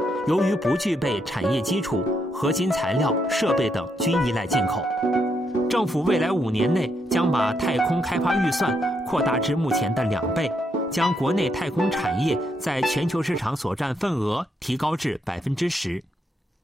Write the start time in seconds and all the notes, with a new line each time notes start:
0.00 D4 F#4 A4 B4
0.08 B4
0.15 B4
0.24 B4
0.38 D4 F#4 C#5 D5
0.65 D5
1.02 D4 E4 A4 B4
1.41 D4 E4 F#4 C#5
1.68 C#4 E4 A4
1.93 C#4 E4 A4
2.06 C#4 E4 F#4
2.45 C#4 E4 A4
2.71 E5
2.79 E5
2.86 E5
2.94 C#4 E4 A4 E5
3.01 E5
3.09 C#4 E4 A4 E5
3.17 E5
3.24 E5
3.32 E5
3.48 C#4 E4 B4 C#5
4.00 C#4 E4 A4
4.13 B4
4.51 C#4 E4 A4 F#5
4.60 F#5
4.67 F#5
4.76 F#5
4.83 F#5
4.90 F#5
4.97 F#5
5.03 B3 D4 F#4 F#5
5.13 B3 D4 F#4 F#5
5.55 B3 D4 F#4
6.07 B3 D4 F#4
6.59 B3 D4 F#4
7.11 B3 E4 G4
7.23 B3 E4 G4
7.39 E5
7.62 B3 E4 G4
7.79 F#5
8.15 B3 E4 G4
8.30 G5
8.37 G5
8.44 G5
8.52 G5
8.60 G5
8.67 B3 E4 G4 G5
8.82 F#5
9.18 C#4 E4 A4 E5
9.32 C#4 E4 A4
9.71 C#4 E4 G4 F#5
9.97 E5
10.06 E5
10.13 E5
10.21 C#4 E4 A4 E5
10.28 E5
10.36 E5
10.44 E5
10.51 E5
10.59 E5
10.74 C#4 E4 A4
11.01 B5
11.26 D4 F#4 B4
11.40 D4 F#4 B4
11.78 D4 F#4 B4 A5
11.93 G5
12.05 F#5
12.31 D4 F#4 A4
12.82 D4 F#4 B4 A5
13.34 D4 G4 A4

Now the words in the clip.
由于不具备产业基础，核心材料、设备等均依赖进口。政府未来五年内将把太空开发预算扩大至目前的两倍，将国内太空产业在全球市场所占份额提高至百分之十。